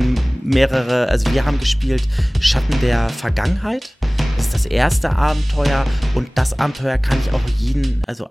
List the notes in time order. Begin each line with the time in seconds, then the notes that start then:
Already playing: G#1
0.01 snare
0.16 B1, snare, closed hi-hat
0.52 kick, closed hi-hat
0.73 snare
0.89 closed hi-hat
1.09 G#1
1.25 snare, closed hi-hat
1.46 snare
1.62 G#1, closed hi-hat
1.82 closed hi-hat
1.98 closed hi-hat
2.19 kick
2.35 kick, closed hi-hat
2.56 snare
2.72 snare, closed hi-hat
2.93 snare
3.09 snare, closed hi-hat
3.29 kick
3.45 kick, closed hi-hat
3.82 closed hi-hat
4.01 G#1, snare
4.18 snare, closed hi-hat
4.39 snare
4.55 G#1, kick, closed hi-hat
4.91 kick, closed hi-hat
5.11 kick
5.28 open hi-hat
5.65 snare, closed hi-hat
5.86 snare
6.01 G#1, snare, closed hi-hat
6.38 kick, closed hi-hat
6.59 snare
6.75 closed hi-hat
6.94 G#1
7.11 snare, closed hi-hat
7.32 snare
7.47 G#1, closed hi-hat
7.67 closed hi-hat
7.84 closed hi-hat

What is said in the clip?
mehrere, also wir haben gespielt Schatten der Vergangenheit. Das ist das erste Abenteuer und das Abenteuer kann ich auch jeden, also